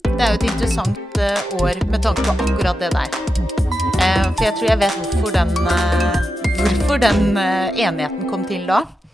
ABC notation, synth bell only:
X:1
M:4/4
L:1/16
Q:"Swing 16ths" 1/4=136
K:Am
V:1 name="Synth bell"
z16 | z16 | z b4 z2 a a z2 g z4 | z2 d' f' z2 g' g' z2 c'' c'' z4 |
z16 |]